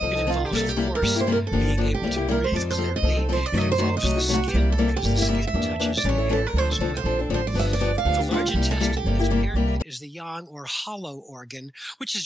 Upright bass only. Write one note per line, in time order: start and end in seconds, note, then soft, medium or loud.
0.01 0.41 C2 medium
0.51 0.92 C2 medium
1.02 1.42 G2 medium
1.52 1.92 G1 medium
2.02 2.42 C2 medium
2.52 2.92 F2 medium
3.02 3.43 C2 medium
3.52 3.93 F#2 medium
4.03 4.43 C2 medium
4.54 4.94 C2 medium
5.03 5.43 G1 medium
5.53 5.94 E2 medium
6.04 6.44 A1 medium
6.53 6.74 D2 medium
6.79 7.00 C2 medium
7.04 7.25 A#1 medium
7.29 7.51 A1 medium
7.54 7.94 G1 medium
8.05 8.45 D2 medium
8.54 8.94 C2 medium
9.04 9.45 G1 medium
9.54 9.82 C2 medium